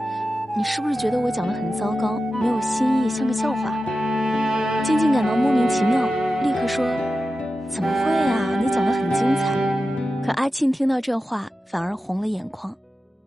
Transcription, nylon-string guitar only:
0.00 0.94 A2 medium
0.00 1.04 G3 soft
0.00 1.43 C#4 soft
0.00 1.04 G4 soft
0.95 3.85 D2 medium
1.43 2.40 A3 soft
1.43 1.91 C#4 soft
1.43 2.41 F#4 soft
1.91 2.41 C#4 soft
2.41 4.33 A3 soft
2.41 4.33 C#4 soft
2.41 3.87 F#4 soft
3.86 6.54 D2 medium
3.86 4.32 F#4 medium
4.33 5.22 A3 medium
4.33 4.77 C#4 soft
4.33 5.67 F#4 medium
4.78 5.67 C#4 medium
5.23 5.66 A3 medium
5.68 6.63 A3 medium
5.68 6.63 C#4 medium
5.68 6.10 F#4 medium
6.11 6.54 F#4 medium
6.54 9.11 E2 medium
6.54 6.99 G4 medium
6.97 7.82 B3 medium
6.97 7.38 D4 medium
6.97 8.26 G4 medium
7.39 8.24 D4 medium
7.83 8.26 B3 medium
8.26 9.20 B3 medium
8.26 9.20 D4 medium
8.26 8.67 G4 medium
8.67 9.11 G4 medium
9.11 10.38 C#3 medium
9.11 9.55 G4 medium
9.54 10.38 G3 medium
9.54 9.96 B3 medium
9.54 10.38 G4 medium
9.97 10.38 B3 medium

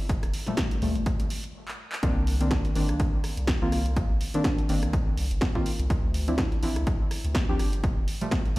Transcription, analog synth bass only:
0.00 0.17 G1 medium
0.23 0.31 F1 loud
0.82 0.97 D2 loud
0.96 1.03 G1 loud
2.03 2.59 C2 loud
2.76 2.91 G1 loud
2.89 2.97 C2 loud
3.37 3.54 C2 medium
3.62 3.69 C2 medium
3.72 4.04 C2 medium
4.10 4.18 A#1 loud
4.69 4.84 G1 loud
4.83 4.90 C2 loud
5.17 5.27 C2 medium
5.31 5.39 G1 loud
5.79 5.87 C2 loud
5.90 6.46 D2 loud
6.63 6.78 A1 loud
6.76 6.84 D2 loud
7.25 7.41 D2 medium
7.49 7.56 D2 loud
7.59 7.91 G1 medium
7.97 8.05 F1 loud

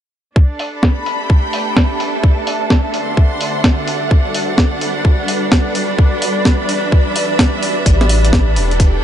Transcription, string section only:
0.36 9.04 D4 medium
0.50 4.75 A4 medium
0.77 2.24 B5 medium
1.23 2.24 G5 medium
2.99 6.75 F#5 medium
2.99 3.88 C6 medium
4.01 8.62 G3 medium
4.83 9.04 B5 medium
6.39 8.62 E5 medium
8.30 9.04 A4 medium
8.73 9.04 G5 medium

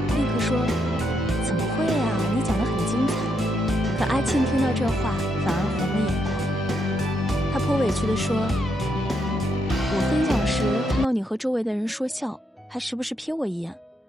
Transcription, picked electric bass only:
0.09 0.35 A1 medium
0.40 0.65 A1 medium
0.70 0.95 E2 medium
0.98 1.24 E1 medium
1.29 1.55 A1 medium
1.59 1.85 A1 medium
1.89 2.15 A1 medium
2.18 2.44 A1 medium
2.49 2.75 A1 medium
2.78 3.04 A1 medium
3.09 3.35 A1 medium
3.38 3.64 A1 medium
3.68 3.94 A1 medium
3.98 4.24 C2 medium
4.28 4.54 E1 medium
4.59 4.85 F#1 medium
4.88 5.14 G1 medium
5.19 5.45 G1 medium
5.49 5.75 D2 medium
5.78 6.05 D2 medium
6.09 6.35 G1 medium
6.38 6.65 G1 medium
6.68 6.95 G1 medium
6.99 7.25 G1 medium
7.29 7.55 G1 medium
7.59 7.85 G1 medium
7.90 8.16 G1 medium
8.20 8.46 G1 medium
8.50 8.76 G1 medium
8.80 9.06 B1 medium
9.11 9.36 D2 medium
9.40 9.66 G1 medium
9.70 9.89 C2 loud
10.00 10.19 C2 medium
10.31 10.68 C2 medium
10.90 11.05 C2 medium

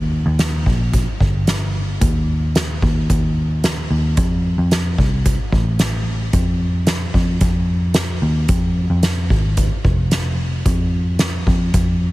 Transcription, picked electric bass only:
0.00 0.23 D#2 medium
0.26 0.64 D#2 medium
0.67 1.05 A#1 medium
1.21 1.97 G1 medium
2.01 2.78 D#2 medium
2.82 3.08 D#2 medium
3.10 3.87 D#2 medium
3.90 4.16 D#2 medium
4.18 4.56 F2 medium
4.58 4.96 F2 medium
4.98 5.37 C2 medium
5.53 6.30 A1 medium
6.33 7.11 F2 medium
7.14 7.40 F2 medium
7.41 8.18 F2 medium
8.22 8.48 D#2 medium
8.49 8.88 F2 medium
8.90 9.29 F2 medium
9.30 9.69 G#1 medium
9.85 10.62 F1 medium
10.66 11.43 F2 medium
11.47 11.72 F2 medium
11.74 12.12 F2 medium

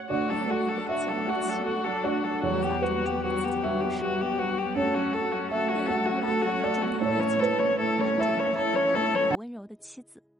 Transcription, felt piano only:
0.00 0.14 C#4 soft
0.00 0.13 F#4 soft
0.00 0.13 A4 soft
0.10 2.39 D2 medium
0.10 0.85 D5 medium
0.51 1.13 A4 soft
0.89 1.52 D4 soft
0.89 1.25 E5 medium
1.27 1.89 F#4 soft
1.27 2.00 F#5 medium
1.65 2.28 A4 soft
2.04 2.43 D4 soft
2.04 2.40 D5 medium
2.42 4.71 E2 soft
2.42 2.80 C#5 medium
2.81 3.47 G4 soft
2.81 3.59 B4 medium
3.24 3.87 B3 soft
3.64 4.24 F#4 soft
3.64 4.71 E5 medium
4.02 4.61 G4 soft
4.38 4.75 B3 soft
4.75 6.97 F#2 medium
4.75 5.47 C#5 medium
5.13 5.74 A4 soft
5.51 6.11 A3 soft
5.51 5.86 E5 medium
5.88 6.48 F#4 soft
5.88 6.60 F#5 medium
6.26 6.86 A4 soft
6.63 7.01 A3 soft
6.63 6.99 D5 medium
7.01 9.27 A2 medium
7.01 7.38 C#5 medium
7.40 8.15 B4 medium
7.40 8.03 C#5 soft
7.79 8.41 A3 soft
8.17 8.78 E4 medium
8.17 9.28 E5 medium
8.57 9.16 C#5 soft
8.94 9.32 A3 soft
9.30 9.35 D2 medium
9.30 9.35 F#5 medium

